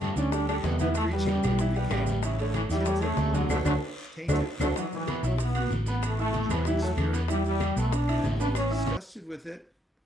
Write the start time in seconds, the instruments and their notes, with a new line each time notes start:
Already playing: fingered electric bass G2, upright piano G3 G4 A4, trombone section A3
0.01 high bongo, high conga, high timbale, low timbale, short guiro, claves, maracas
0.16 fingered electric bass D2, upright piano D3 D4 D5, trombone section C#4, short guiro, maracas
0.32 upright piano G3 G4 A4, trombone section D4, high bongo, high timbale, long guiro, maracas
0.48 upright piano G3 G4 A4, trombone section D4, high timbale, claves, maracas
0.64 fingered electric bass E2, trombone section B3, high bongo, low bongo, high conga, low timbale, short guiro, maracas
0.79 upright piano E3 E4 E5, trombone section B3, high conga, high timbale, short guiro, maracas
0.95 trombone section A3, high bongo, high timbale, long guiro, claves, maracas
1.11 trombone section G3, upright piano G3 G4 B4, high bongo, high conga, maracas
1.27 high bongo, high conga, high timbale, low timbale, short guiro, maracas
1.43 fingered electric bass B1, upright piano G3 G4 B4, high bongo, high conga, low conga, high timbale, short guiro, claves, maracas
1.59 upright piano E3 E4 E5, high bongo, long guiro, maracas
1.75 upright piano G3 G4 B4, high bongo, high timbale, maracas
1.91 fingered electric bass A1, upright piano G3 G4 B4, high bongo, low bongo, high conga, high timbale, low timbale, short guiro, claves, maracas
2.06 high conga, short guiro, maracas
2.23 trombone section C#3, upright piano E3 E4 E5, high bongo, high timbale, long guiro, maracas
2.39 trombone section D3, upright piano A3 A4 C#5, high conga, high timbale, maracas
2.54 trombone section E3, high bongo, high conga, high timbale, low timbale, short guiro, claves, maracas
2.69 fingered electric bass E2, upright piano E3 E4 E5, trombone section G3, short guiro, maracas
2.85 upright piano A3 A4 C#5, high bongo, high conga, high timbale, long guiro, maracas
3.02 trombone section A3, upright piano A3 A4 C#5, high conga, high timbale, claves, maracas
3.17 fingered electric bass D2, high bongo, low bongo, high conga, low timbale, short guiro, maracas
3.33 trombone section D3, upright piano F#3 F#4 F#5, high conga, high timbale, short guiro, maracas
3.48 fingered electric bass D2, trombone section D3 F#3 A3, upright piano D4 F#4 A4, low bongo, high conga, high timbale, long guiro, claves, maracas
3.65 fingered electric bass D2, trombone section D3 F#3 A3, upright piano D4 F#4 A4, low bongo, high conga, high timbale, long guiro, claves, maracas
4.28 fingered electric bass D2, trombone section D3 F#3 A3, upright piano D4 F#4 A4, low bongo, high conga, high timbale, long guiro, claves, maracas
4.60 fingered electric bass D2, trombone section D3 F#3 A3, upright piano D4 F#4 A4, low bongo, high conga, high timbale, long guiro, claves, maracas
4.76 trombone section E3, upright piano F#3 F#4 F#5, high bongo, high timbale, long guiro, maracas
4.91 trombone section E3, high bongo, high conga, maracas
5.07 upright piano B3 B4 B5, high bongo, high conga, high timbale, short guiro, claves, maracas
5.23 fingered electric bass B1, trombone section F#3, upright piano E4 E5 E6, high bongo, short guiro, maracas
5.38 high bongo, high timbale, long guiro, maracas
5.43 trombone section B3
5.55 upright piano F#4 F#5 F#6, high timbale, claves, maracas
5.70 fingered electric bass A1, high bongo, low bongo, high conga, short guiro, maracas
5.86 upright piano B3 B4 B5, trombone section B3, high bongo, short guiro, maracas
6.02 trombone section A3, high bongo, high timbale, long guiro, claves, maracas
6.18 trombone section A3, upright piano E4 E5 E6, high bongo, high conga, maracas
6.33 high bongo, high conga, high timbale, short guiro, maracas
6.49 fingered electric bass E2, trombone section E3, upright piano B3 B4 B5, high bongo, high conga, low conga, high timbale, short guiro, claves, maracas
6.65 upright piano E3 E4 E5, trombone section G3, high bongo, long guiro, maracas
6.82 trombone section F#3, upright piano A3 A4 A5, high conga, maracas
6.97 fingered electric bass E2, trombone section E3, high bongo, low bongo, high conga, high timbale, short guiro, claves, maracas
7.13 upright piano B3 B4 B5, high bongo, high conga, high timbale, short guiro, maracas
7.28 upright piano E3 E4 E5, trombone section G3, high bongo, high timbale, long guiro, maracas
7.44 trombone section G3, high bongo, maracas
7.60 upright piano G3 G4 G5, high bongo, high conga, high timbale, short guiro, claves, maracas
7.76 fingered electric bass B1, trombone section A3, upright piano B3 B4 B5, high bongo, short guiro, maracas
7.92 trombone section D4, high bongo, high timbale, long guiro, maracas
8.08 upright piano E4 E5 E6, high timbale, claves, maracas
8.24 fingered electric bass A1, high bongo, low bongo, high conga, low timbale, short guiro, maracas
8.39 upright piano B3 B4 B5, trombone section D4, high bongo, short guiro, maracas
8.55 trombone section C#4, high bongo, high timbale, long guiro, claves, maracas
8.71 trombone section C#4, upright piano E4 E5 E6, high bongo, high conga, maracas
8.86 high bongo, high conga, high timbale, short guiro, maracas